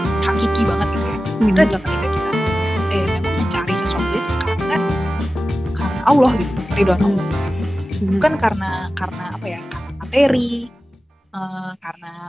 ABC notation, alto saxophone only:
X:1
M:4/4
L:1/16
Q:"Swing 16ths" 1/4=99
K:Fmix
V:1 name="Alto saxophone"
G8- G2 E2 F G2 A- | A2 G2 A A2 F G2 F3 A G2- | G2 z12 z2 | z16 |
z16 |]